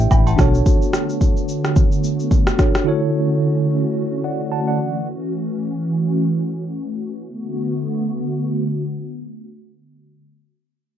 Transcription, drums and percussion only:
0.00 shaker
0.11 kick, low woodblock, shaker
0.27 high agogo, shaker
0.39 kick, cross-stick, shaker
0.55 shaker
0.66 kick, shaker
0.82 shaker
0.93 cross-stick, shaker
1.09 shaker
1.21 kick, shaker
1.37 shaker
1.49 shaker
1.65 cross-stick, shaker
1.76 kick, shaker
1.92 shaker
2.04 shaker
2.20 shaker
2.31 kick, shaker
2.47 cross-stick, shaker
2.59 kick, cross-stick, shaker
2.75 cross-stick, shaker

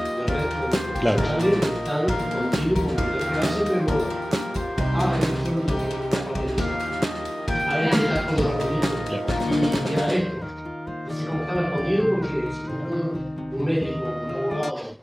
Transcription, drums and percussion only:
0.05 ride, tambourine
0.17 tambourine
0.28 kick, ride, tambourine
0.39 tambourine
0.51 ride
0.62 tambourine
0.73 snare, clap, ride, tambourine
0.96 kick, ride, tambourine
1.07 snare
1.18 kick, ride, tambourine
1.29 tambourine
1.40 clap, ride, tambourine
1.52 snare
1.63 snare, clap, ride, tambourine
1.74 snare, tambourine
1.85 ride, tambourine
1.97 tambourine
2.08 kick, ride, tambourine
2.19 tambourine
2.31 ride
2.42 tambourine
2.53 snare, clap, ride, tambourine
2.76 kick, ride, tambourine
2.87 snare, tambourine
2.98 kick, ride, tambourine
3.20 clap, ride, tambourine
3.32 snare
3.43 snare, clap, ride, tambourine
3.55 snare
3.66 ride, tambourine
3.77 tambourine
3.88 kick, ride, tambourine
3.99 tambourine
4.10 ride
4.22 tambourine
4.33 snare, clap, ride, tambourine
4.44 tambourine
4.54 kick, ride, tambourine
4.77 kick, ride, tambourine
4.99 clap, ride, tambourine
5.12 snare
5.22 snare, clap, ride, tambourine
5.34 snare
5.45 ride, tambourine
5.56 tambourine
5.68 kick, ride, tambourine
5.79 tambourine
5.91 ride
6.02 tambourine
6.13 snare, clap, ride, tambourine
6.24 tambourine
6.35 kick, ride
6.47 snare
6.57 kick, ride, tambourine
6.79 ride, tambourine
6.91 snare
7.02 snare, clap, ride, tambourine
7.14 snare
7.25 ride, tambourine
7.37 tambourine
7.48 kick, ride, tambourine
7.60 tambourine
7.70 ride
7.82 tambourine
7.93 snare, clap, ride, tambourine
8.15 kick, ride, tambourine
8.27 snare
8.38 kick, ride, tambourine
8.49 tambourine
8.60 clap, ride, tambourine
8.72 tambourine
8.83 snare, clap, ride, tambourine
8.95 snare
9.06 ride, tambourine
9.17 tambourine
9.28 kick, snare, tambourine
9.40 snare, tambourine
9.51 snare, tambourine
9.62 snare, tambourine
9.73 snare, clap, tambourine
9.85 snare
9.96 snare, tambourine
10.08 snare

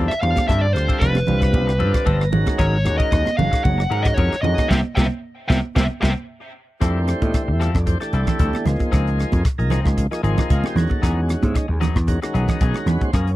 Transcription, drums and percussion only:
0.11 cross-stick
0.23 ride
0.36 kick, cross-stick, ride, high conga
0.49 kick, cross-stick, ride
0.76 cross-stick, ride
0.89 kick, ride
1.01 kick, cross-stick, ride
1.15 cross-stick, high conga
1.27 ride, low conga
1.42 kick, cross-stick, ride
1.53 kick, ride, high conga
1.69 cross-stick
1.80 ride
1.94 kick, cross-stick, ride
2.07 kick, ride
2.21 cross-stick
2.32 ride, low conga
2.46 kick, cross-stick, ride, high conga
2.59 kick, cross-stick, ride
2.85 cross-stick, ride
3.00 kick, ride
3.12 kick, cross-stick, ride
3.26 cross-stick, high conga
3.39 ride, low conga
3.53 kick, cross-stick, ride
3.65 kick, ride, high conga
3.80 cross-stick
3.92 ride
4.05 kick, cross-stick, ride
4.18 kick, ride
4.33 cross-stick
4.44 ride, low conga
4.58 kick, cross-stick, ride, high conga
4.71 kick, snare, high conga
4.97 kick, snare, high conga
5.50 kick, snare, high conga
5.76 kick, snare, high conga
6.02 kick, snare, high conga
6.81 kick, cross-stick, closed hi-hat
7.08 cross-stick, closed hi-hat
7.22 kick, closed hi-hat, high conga
7.34 kick, cross-stick, closed hi-hat
7.61 cross-stick, closed hi-hat
7.75 kick, cross-stick
7.87 kick, closed hi-hat
8.01 cross-stick, closed hi-hat
8.13 closed hi-hat
8.27 kick, cross-stick, closed hi-hat, low conga
8.39 kick, closed hi-hat
8.53 cross-stick, high conga
8.66 cross-stick, closed hi-hat, low conga
8.80 kick, closed hi-hat, high conga
8.93 kick, cross-stick, closed hi-hat
9.07 closed hi-hat
9.19 cross-stick, closed hi-hat
9.32 kick, closed hi-hat, high conga
9.45 kick, cross-stick, closed hi-hat
9.59 closed hi-hat
9.70 cross-stick, closed hi-hat, low conga
9.86 kick, cross-stick
9.98 kick, closed hi-hat
10.12 cross-stick, closed hi-hat
10.24 closed hi-hat
10.38 kick, cross-stick, low conga
10.50 kick, closed hi-hat
10.64 cross-stick, high conga
10.76 cross-stick, closed hi-hat, low conga
10.90 kick, high conga
11.03 kick, cross-stick, closed hi-hat
11.29 cross-stick, closed hi-hat
11.43 kick, closed hi-hat, high conga
11.55 kick, cross-stick, closed hi-hat
11.81 cross-stick, closed hi-hat, low conga
11.96 kick, cross-stick
12.08 kick, closed hi-hat
12.22 cross-stick, closed hi-hat
12.35 closed hi-hat
12.48 kick, cross-stick, closed hi-hat, low conga
12.61 kick, closed hi-hat
12.74 cross-stick, high conga
12.87 cross-stick, closed hi-hat, low conga
13.01 kick, closed hi-hat, high conga
13.13 kick, cross-stick, closed hi-hat
13.27 closed hi-hat

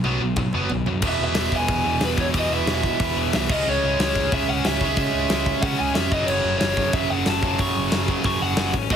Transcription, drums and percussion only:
0.04 high tom
0.36 kick, mid tom
0.53 mid tom
0.70 floor tom
0.86 floor tom
1.02 kick, crash
1.35 snare, open hi-hat
1.52 kick
1.68 kick, open hi-hat
2.01 snare, open hi-hat
2.18 kick
2.34 kick, open hi-hat
2.67 snare, open hi-hat
2.83 kick
3.00 kick, open hi-hat
3.33 snare, open hi-hat
3.49 kick, crash
4.00 snare, open hi-hat
4.15 kick
4.32 kick, open hi-hat
4.64 snare, open hi-hat
4.81 kick
4.96 kick, open hi-hat
5.30 snare, open hi-hat
5.46 kick
5.63 kick, open hi-hat
5.95 snare, open hi-hat
6.12 kick
6.28 crash
6.60 snare, open hi-hat
6.77 kick
6.93 kick, open hi-hat
7.26 snare, open hi-hat
7.43 kick
7.59 kick, open hi-hat
7.92 snare, open hi-hat
8.08 kick
8.24 kick, open hi-hat
8.57 snare, open hi-hat
8.74 kick
8.90 kick, crash

